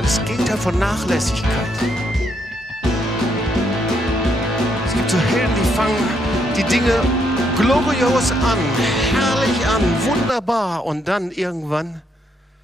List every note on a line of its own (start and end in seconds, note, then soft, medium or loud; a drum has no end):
0.00 0.17 A1 medium
0.00 0.18 A2 medium
0.00 0.18 E3 loud
0.00 0.22 G5 loud
0.00 kick loud
0.00 open hi-hat medium
0.05 0.19 A3 loud
0.05 0.36 E4 medium
0.05 0.37 A4 medium
0.05 0.36 C#5 medium
0.22 0.36 A1 medium
0.22 0.40 E5 medium
0.38 0.52 A1 medium
0.38 0.71 E4 medium
0.38 0.71 A4 medium
0.38 0.57 C5 loud
0.38 0.71 C#5 medium
0.38 snare loud
0.38 clap loud
0.38 open hi-hat medium
0.56 0.70 A1 medium
0.56 0.91 C#5 medium
0.56 clap medium
0.73 0.88 A1 medium
0.73 1.06 E4 medium
0.73 1.06 A4 medium
0.73 1.06 C#5 medium
0.73 kick loud
0.73 open hi-hat medium
0.90 1.04 D2 loud
1.08 1.22 G1 loud
1.08 1.41 E4 medium
1.08 1.41 A4 medium
1.08 1.42 C#5 loud
1.08 snare loud
1.08 clap loud
1.08 open hi-hat medium
1.26 1.40 A1 medium
1.26 1.43 E5 loud
1.26 kick medium
1.43 1.58 A1 loud
1.43 1.58 A2 loud
1.43 1.59 E3 loud
1.43 1.59 A3 loud
1.43 1.77 E4 medium
1.43 1.76 A4 medium
1.43 1.77 C#5 medium
1.43 1.64 G5 loud
1.43 kick loud
1.43 open hi-hat medium
1.63 1.76 A1 medium
1.63 1.80 A5 loud
1.79 1.93 A1 loud
1.79 2.11 E4 medium
1.79 2.12 A4 medium
1.79 2.11 C#5 medium
1.79 2.31 C6 loud
1.79 snare loud
1.79 clap loud
1.79 open hi-hat medium
1.97 2.10 A1 loud
1.97 clap medium
2.14 kick loud
2.14 crash medium
2.31 2.48 A5 loud
2.52 2.68 A5 medium
2.70 2.86 A5 loud
2.84 3.14 A1 medium
2.84 3.01 A2 loud
2.84 3.01 E3 loud
2.84 3.02 A3 loud
2.84 3.17 E4 medium
2.84 3.17 A4 medium
2.84 3.17 C#5 medium
2.84 3.03 E5 medium
2.84 kick loud
2.84 snare loud
2.84 crash loud
3.02 3.19 A2 medium
3.02 3.19 E3 medium
3.02 3.20 A3 medium
3.02 3.20 C5 medium
3.02 ride medium
3.20 3.35 A1 medium
3.20 3.36 A2 medium
3.20 3.37 E3 medium
3.20 3.37 A3 loud
3.20 3.52 E4 medium
3.20 3.52 A4 medium
3.20 3.55 A4 loud
3.20 3.52 C#5 medium
3.20 snare loud
3.20 clap loud
3.20 ride loud
3.37 3.53 A1 loud
3.37 3.53 A2 medium
3.37 3.54 E3 medium
3.37 3.55 A3 loud
3.37 ride medium
3.46 kick medium
3.54 3.70 G2 medium
3.54 3.71 A2 medium
3.54 3.72 E3 medium
3.54 3.73 A3 loud
3.54 3.87 E4 medium
3.54 3.90 E4 medium
3.54 3.88 A4 medium
3.54 3.87 E5 medium
3.54 kick medium
3.54 snare loud
3.54 ride medium
3.72 3.88 A1 medium
3.72 3.89 A2 medium
3.72 3.89 E3 medium
3.72 3.90 A3 medium
3.72 ride medium
3.89 4.20 E2 medium
3.89 4.06 A2 medium
3.89 4.06 E3 medium
3.89 4.08 A3 medium
3.89 4.22 E4 medium
3.89 4.22 A4 medium
3.89 4.22 C#5 medium
3.89 snare loud
3.89 clap loud
3.89 ride loud
3.94 4.60 E4 medium
4.07 4.22 A2 medium
4.07 4.23 E3 medium
4.07 4.25 A3 loud
4.07 kick medium
4.07 ride medium
4.23 4.40 A1 loud
4.23 4.40 A2 medium
4.23 4.41 E3 loud
4.23 4.42 A3 loud
4.23 kick loud
4.23 snare loud
4.23 ride loud
4.28 4.57 E4 medium
4.28 4.58 A4 medium
4.28 4.58 C#5 medium
4.42 4.58 A1 medium
4.42 4.58 A2 medium
4.42 4.59 E3 medium
4.42 4.60 A3 medium
4.42 ride medium
4.59 4.75 A1 loud
4.59 4.75 A2 loud
4.59 4.76 E3 medium
4.59 4.77 A3 loud
4.59 4.92 E4 medium
4.59 4.93 C#5 loud
4.59 snare loud
4.59 clap medium
4.59 ride loud
4.63 4.93 A4 medium
4.76 4.93 A1 medium
4.76 4.93 A2 medium
4.76 4.94 E3 medium
4.76 4.95 A3 loud
4.76 ride medium
4.86 kick medium
4.94 5.24 A1 medium
4.94 5.11 A2 medium
4.94 5.12 E3 loud
4.94 5.14 A3 loud
4.94 5.27 E4 medium
4.94 5.27 A4 medium
4.94 5.27 C#5 loud
4.94 kick medium
4.94 snare loud
4.94 ride medium
5.12 5.27 A2 medium
5.12 5.27 E3 medium
5.12 5.29 A3 medium
5.12 ride medium
5.28 5.60 A1 medium
5.28 5.45 A2 medium
5.28 5.46 E3 medium
5.28 5.47 A3 medium
5.28 5.62 E4 medium
5.28 5.62 A4 medium
5.28 5.61 C#5 loud
5.28 5.63 E5 medium
5.28 snare loud
5.28 clap loud
5.28 ride medium
5.46 5.63 A2 medium
5.46 5.63 E3 loud
5.46 5.64 A3 medium
5.46 kick medium
5.46 ride medium
5.63 5.94 D2 loud
5.63 5.78 D3 medium
5.63 5.80 A3 loud
5.63 5.80 D4 loud
5.63 5.97 F#4 medium
5.63 5.97 A4 medium
5.63 5.96 D5 medium
5.63 kick loud
5.63 snare loud
5.63 ride loud
5.68 5.83 E5 medium
5.80 5.96 D3 medium
5.80 5.98 A3 medium
5.80 5.98 D4 medium
5.80 5.99 C5 medium
5.80 ride medium
5.97 6.14 D2 loud
5.97 6.13 D3 medium
5.97 6.14 A3 medium
5.97 6.15 D4 loud
5.97 snare loud
5.97 clap medium
5.97 ride medium
6.02 6.32 F#4 medium
6.02 6.34 A4 loud
6.02 6.33 A4 medium
6.02 6.33 D5 medium
6.14 6.32 D2 loud
6.14 6.32 D3 medium
6.14 6.34 A3 loud
6.14 6.34 D4 medium
6.14 ride medium
6.25 kick medium
6.33 6.48 B2 medium
6.33 6.48 D3 loud
6.33 6.50 A3 loud
6.33 6.50 D4 loud
6.33 6.68 E4 loud
6.33 6.66 F#4 medium
6.33 6.66 A4 medium
6.33 6.67 D5 medium
6.33 kick medium
6.33 snare loud
6.33 ride loud
6.49 6.66 D2 loud
6.49 6.66 D3 medium
6.49 6.67 A3 medium
6.49 6.67 D4 medium
6.49 ride medium
6.67 6.98 E2 medium
6.67 6.83 D3 medium
6.67 6.84 A3 medium
6.67 6.84 D4 medium
6.67 7.00 F#4 medium
6.67 7.03 F#4 loud
6.67 7.01 A4 medium
6.67 snare loud
6.67 clap medium
6.67 ride loud
6.71 7.01 D5 medium
6.84 7.01 D3 medium
6.84 7.02 A3 medium
6.84 7.02 D4 loud
6.84 kick medium
6.84 ride medium
7.01 7.18 F1 loud
7.01 7.18 F2 loud
7.01 7.19 C3 loud
7.01 7.19 F3 loud
7.01 7.35 C5 medium
7.01 kick loud
7.01 snare loud
7.01 ride loud
7.05 7.36 F4 medium
7.05 7.36 A4 medium
7.19 7.35 F1 loud
7.19 7.34 F2 medium
7.19 7.36 C3 loud
7.19 7.36 F3 medium
7.19 ride medium
7.35 7.52 F1 medium
7.35 7.53 F2 medium
7.35 7.54 C3 medium
7.35 7.55 F3 loud
7.35 snare loud
7.35 clap loud
7.35 ride loud
7.41 7.71 F4 medium
7.41 7.71 A4 medium
7.41 7.71 C5 medium
7.54 7.70 F1 loud
7.54 7.70 F2 medium
7.54 7.71 C3 loud
7.54 7.71 F3 loud
7.54 clap medium
7.54 ride medium
7.64 kick medium
7.71 8.02 F1 medium
7.71 7.88 F2 loud
7.71 7.89 C3 loud
7.71 7.89 F3 loud
7.71 8.05 F4 medium
7.71 8.05 A4 medium
7.71 8.05 C5 loud
7.71 kick medium
7.71 snare loud
7.71 ride medium
7.89 8.06 F2 medium
7.89 8.07 C3 medium
7.89 8.07 F3 loud
7.89 ride medium
8.07 8.37 G#1 medium
8.07 8.23 F2 medium
8.07 8.25 C3 medium
8.07 8.25 F3 medium
8.07 8.39 C4 medium
8.07 8.40 A4 medium
8.07 8.39 C5 medium
8.07 8.42 F#5 loud
8.07 snare loud
8.07 clap loud
8.07 ride loud
8.24 8.41 F2 medium
8.24 8.42 C3 medium
8.24 8.42 F3 medium
8.24 kick medium
8.24 ride medium
8.41 8.72 A1 medium
8.41 8.59 A2 medium
8.41 8.60 E3 loud
8.41 8.60 A3 loud
8.41 8.74 E4 medium
8.41 8.74 A4 medium
8.41 8.74 C#5 medium
8.41 8.59 E5 medium
8.41 kick loud
8.41 snare loud
8.41 crash loud
8.59 8.75 A2 medium
8.59 8.76 E3 medium
8.59 8.77 A3 medium
8.59 8.76 C5 medium
8.59 ride medium
8.75 8.92 A1 loud
8.75 8.93 A2 medium
8.75 8.93 E3 medium
8.75 8.94 A3 loud
8.75 9.09 E4 medium
8.75 9.08 A4 medium
8.75 9.11 A4 medium
8.75 9.09 C#5 medium
8.75 snare loud
8.75 clap loud
8.75 ride medium
8.93 9.09 A1 medium
8.93 9.10 A2 medium
8.93 9.11 E3 medium
8.93 9.12 A3 loud
8.93 ride medium
9.02 kick medium
9.11 9.26 G2 medium
9.11 9.26 A2 medium
9.11 9.27 E3 loud
9.11 9.28 A3 loud
9.11 9.44 E4 medium
9.11 9.44 A4 medium
9.11 9.44 C#5 medium
9.11 kick medium
9.11 snare loud
9.11 ride medium
9.15 9.46 E4 medium
9.27 9.44 A1 loud
9.27 9.44 A2 medium
9.27 9.44 E3 medium
9.27 9.45 A3 loud
9.27 ride medium
9.45 9.76 E2 medium
9.45 9.63 A2 medium
9.45 9.63 E3 medium
9.45 9.65 A3 medium
9.45 10.14 E4 medium
9.45 9.79 E4 medium
9.45 snare loud
9.45 clap loud
9.45 ride loud
9.49 9.79 A4 medium
9.49 9.79 C#5 medium
9.63 9.80 A2 medium
9.63 9.81 E3 medium
9.63 9.83 A3 medium
9.63 kick medium
9.63 ride medium
9.80 9.96 A1 medium
9.80 9.97 A2 loud
9.80 9.98 E3 loud
9.80 10.00 A3 loud
9.80 kick loud
9.80 snare loud
9.80 ride loud
9.84 10.15 E4 medium
9.84 10.14 A4 medium
9.84 10.15 C#5 medium
9.98 10.13 A1 loud
9.98 10.15 A2 medium
9.98 10.15 E3 medium
9.98 10.17 A3 medium
9.98 ride medium
10.15 10.30 A1 loud
10.15 10.30 A2 medium
10.15 10.30 E3 loud
10.15 10.30 A3 loud
10.15 10.30 E4 medium
10.15 10.30 A4 medium
10.15 10.30 C#5 medium
10.15 snare loud
10.15 clap medium
10.15 ride loud